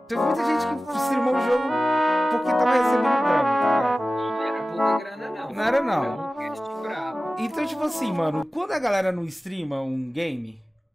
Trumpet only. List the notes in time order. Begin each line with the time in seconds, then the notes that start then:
0.37 F#4
0.88 B4
0.94 A#4
1.32 A#4
1.69 B4
2.67 E4
3.05 A4
3.23 B4
3.43 G#4
3.80 G#4
3.99 E4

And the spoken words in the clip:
Teve muita gente que streamou o jogo porque tava recebendo grana, tá ligado? E não era pouca grana, não. Não era, não. Era um brabo. Então, tipo assim, mano, quando a galera não streama um game,